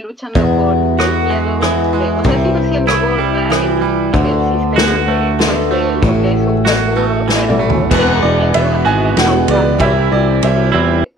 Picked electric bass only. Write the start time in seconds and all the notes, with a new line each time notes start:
0.35 E2
2.25 C2
4.14 D2
6.02 A1
7.91 E1
8.23 E1
8.55 E1
8.86 G#1
9.17 E1
9.48 C#2
9.80 C2
10.12 C2
10.43 C2
10.74 E2